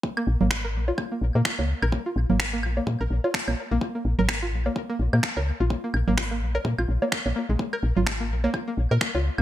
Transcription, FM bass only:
X:1
M:4/4
L:1/16
Q:"Swing 16ths" 1/4=127
K:Bbm
V:1 name="FM bass" clef=bass
z2 B,,, A,,,3 B,,, z3 B,,, B,, z D,, z B,,, | z2 B,,, A,,,3 B,,, z B,, B,,, B,,, z2 B,,, z B,,, | z2 B,,, A,,,3 B,,, z3 B,,, B,, z D,, z B,,, | z2 B,,, A,,,3 B,,, z B,, B,,, B,,, z2 B,,, z B,,, |
z2 B,,, A,,,3 B,,, z3 B,,, B,, z D,, z B,,, |]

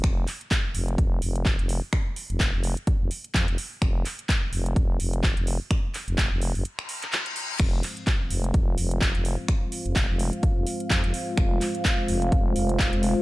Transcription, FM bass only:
X:1
M:4/4
L:1/16
Q:"Swing 16ths" 1/4=127
K:Fm
V:1 name="FM bass" clef=bass
F,,,2 z4 F,,,2 F,,,2 F,,,3 F,,,2 z | z3 F,,,2 F,,,2 z2 F,,, z2 F,, F,,, z2 | F,,,2 z4 F,,,2 F,,,2 F,,,3 F,,,2 z | z3 F,,,2 F,,,2 _G,,, z8 |
F,,,2 z4 F,,,2 F,,,2 F,,,3 F,,,2 z | z3 F,,,2 F,,,2 z2 F,,, z2 F,, F,,, z2 | F,,,2 z4 F,,,2 F,,,2 F,,,3 F,,,2 z |]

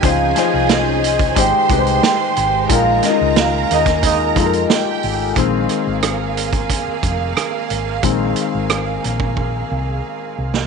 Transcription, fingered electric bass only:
X:1
M:4/4
L:1/16
Q:1/4=90
K:Bbdor
V:1 name="Fingered electric bass" clef=bass
D,,2 z C,,4- C,, A,,, z C,,2 z2 A,,,2 | B,,,2 z D,,3 E,,4 F,,2 z2 A,,,2 | B,,,2 z A,,,4- A,,, z2 F,,,2 z2 A,,,2 | B,,,2 z A,,,3 B,,,4 C,,2 z2 C,,2 |]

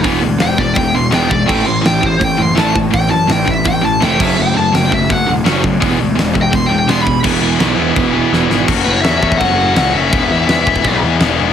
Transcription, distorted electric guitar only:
X:1
M:4/4
L:1/8
Q:1/4=167
K:Emix
V:1 name="Distorted electric guitar" clef=bass
[E,G,B,] [E,G,] [E,G,] [E,G,] [E,G,] [E,G,] [E,G,B,] [E,G,] | [A,,E,A,] [A,,E,] [A,,E,] [A,,E,] [A,,E,] [A,,E,] [A,,E,A,] [A,,E,] | [A,,E,] [A,,E,] [A,,E,] [A,,E,] [A,,E,] [A,,E,] [A,,E,A,] [F,A,C] | [F,A,] [F,A,] [F,A,] [F,A,] [F,A,] [F,A,] [F,A,C] [F,A,] |
[E,G,B,] [E,G,] [E,G,] [E,G,] [E,G,] [E,G,] [E,G,B,] [E,G,] | [E,G,B,E] [E,G,B,E] [E,G,B,E] [E,G,B,E] [E,G,B,E] [E,G,B,E] [E,G,B,E] [E,G,B,E] | [F,A,CF]2 [F,A,CF] [F,A,CF] [F,A,CF]2 [F,A,CF] [F,A,CF] | [E,G,B,E]2 [E,G,B,E] [E,G,B,E] [E,G,B,E]2 [E,G,B,E] [E,G,B,E] |]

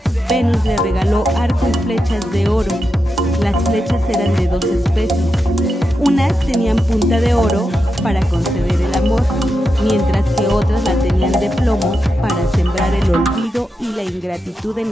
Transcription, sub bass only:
X:1
M:4/4
L:1/16
Q:1/4=125
K:Ebm
V:1 name="Sub bass" clef=bass
E,, z2 G,, z E,,, z B,,, z2 E,,4- E,, z | E,, z2 G,, z E,,, z B,,, z2 E,,4- E,, z | E,, z2 G,, z E,,, z B,,, z2 E,,4- E,, z | E,, z2 G,, z E,,, z B,,, z2 E,,4- E,, z |
B,,, z2 D,, z B,, z F,,, z2 B,,,4- B,,, z | B,,, z2 D,, z B,, z F,,, z2 B,,,4- B,,, z | B,,, z2 D,, z B,, z F,,, z2 B,,,4- B,,, z |]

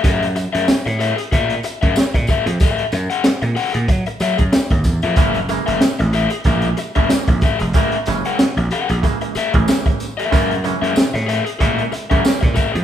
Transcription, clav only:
X:1
M:4/4
L:1/16
Q:"Swing 16ths" 1/4=93
K:F#mix
V:1 name="Clav" clef=bass
z16 | z16 | [C,E,G,A,] z [C,E,G,A,]3 z3 [C,E,G,A,]2 z [C,E,G,A,]3 z2 | [C,E,G,A,] z [C,E,G,C]3 z [G,A,] z [C,E,G,A,]2 z [C,E,G,A,]3 z2 |
[C,E,G,A,] z [C,E,G,C]3 z [G,A,] z [C,E,G,A,]2 z [C,E,G,=A,^A,]3 z2 |]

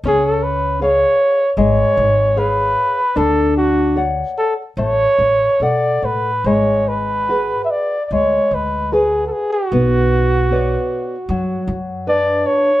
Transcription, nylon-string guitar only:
X:1
M:4/4
L:1/8
Q:1/4=75
K:Dlyd
V:1 name="Nylon-string guitar"
C2 [Gc^e]2 G,2 [Gce]2 | D2 [cdf]2 A,2 [Adf]2 | G,2 [FGB]2 G,2 [FGB]2 | B,2 [Bcd]2 F,2 [DB]2 |]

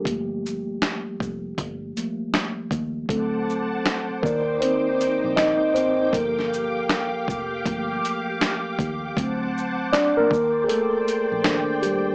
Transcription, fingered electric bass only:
X:1
M:4/4
L:1/16
Q:"Swing 16ths" 1/4=79
K:Gm
V:1 name="Fingered electric bass" clef=bass
G,,,6 F,,,2 G,,,2 z4 E,,2 | D,,4 z2 E,,2 z3 B,,,2 z3 | G,,,6 F,,,2 G,,,2 z4 E,,2 | D,,4 z2 E,,2 z3 B,,,2 z3 |]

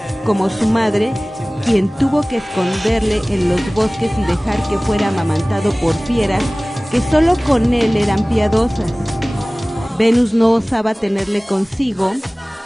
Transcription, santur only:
X:1
M:4/4
L:1/8
Q:"Swing 16ths" 1/4=170
K:Cm
V:1 name="Santur"
G G C C z G2 G | C C z G2 G, G C | C C z G2 G C C | z G2 G C C z G- |
G G C C z G2 G | C C z G2 C C G | C C z G2 G C C |]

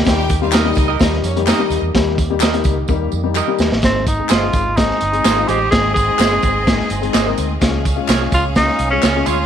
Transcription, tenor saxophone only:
X:1
M:4/4
L:1/16
Q:1/4=127
K:Ab
V:1 name="Tenor saxophone"
z16 | z16 | C2 E2 F4 E6 G2 | A2 A12 z2 |
z6 F2 E3 D3 F2 |]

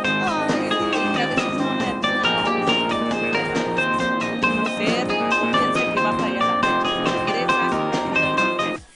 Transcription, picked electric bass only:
X:1
M:5/4
L:1/16
Q:1/4=137
K:Fdor
V:1 name="Picked electric bass" clef=bass
A,,,2 z A,,,4 A,, z A,, E,,2 z A,,, A,,,2 C,, z A,,, z | B,,,2 z B,,,4 B,, z B,, A,,,2 z B,,, E,,2 F,, z B,,, z | B,,,2 z B,,,4 B,, z B,, A,,,2 z B,,, E,,2 F,, z B,,, z | F,,,2 z F,,,4 F,, z F,, E,,2 z F,,, A,,,2 C,, z F,,, z |]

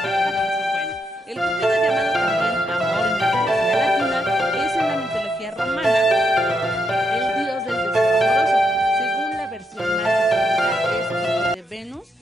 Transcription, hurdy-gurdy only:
X:1
M:2/4
L:1/16
Q:1/4=114
K:Flyd
V:1 name="Hurdy-gurdy"
g6 z2 | z2 f2 a2 g2 | f e f2 f e f2 | g b a2 g g f2 |
g f g2 e3 z | z2 f2 a2 g2 | f e f2 g4 | z2 f2 a2 g2 |
g6 z2 | z2 f2 a2 g2 | f e f2 f e f2 |]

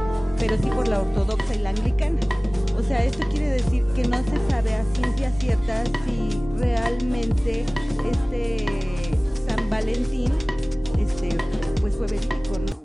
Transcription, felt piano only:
X:1
M:4/4
L:1/8
Q:"Swing 16ths" 1/4=132
K:Gm
V:1 name="Felt piano"
[E,A,F]3 [E,A,G]4- [E,A,G] | [F,B,G]3 [F,B,G]2 [F,B,G]3 | [F,B,F]3 [F,B,G]4- [F,B,G] | [D,CF]3 [D,CF]2 [D,CF]3 |
[D,CD]3 [D,CF]4- [D,CF] | [E,CG]3 [E,CG]2 [E,CG]3 | [E,CF]3 [E,CG]4- [E,CG] |]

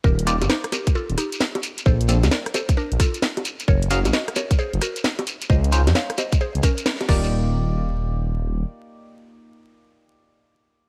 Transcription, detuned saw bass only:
X:1
M:4/4
L:1/16
Q:"Swing 16ths" 1/4=132
K:Eblyd
V:1 name="Detuned saw bass" clef=bass
E,,,3 G,,, z4 z E,,, z6 | B,,,3 D,, z4 z B,,, z6 | _G,,,3 B,,, z4 z G,,, z6 | _D,,3 F,, z4 z D,, z4 E,,,2- |
E,,,12 z4 | z16 |]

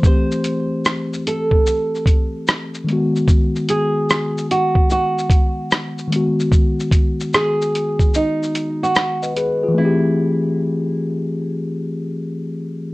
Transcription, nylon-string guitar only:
X:1
M:4/4
L:1/16
Q:"Swing 16ths" 1/4=74
K:Ador
V:1 name="Nylon-string guitar"
c6 A8 z2 | z2 ^G4 F2 F6 z2 | z4 ^G4 ^D3 F3 z2 | E16 |]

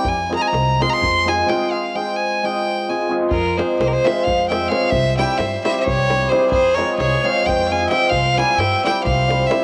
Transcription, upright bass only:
X:1
M:7/8
L:1/8
Q:1/4=131
K:Fm
V:1 name="Upright bass" clef=bass
F,,2 C,,2 F,,3 | z6 z | F,,2 C,, z F,,3 | C,,2 G,, z C,,3 |
F,,2 C,, z F,,3 | C,,2 G,, z C,,3 |]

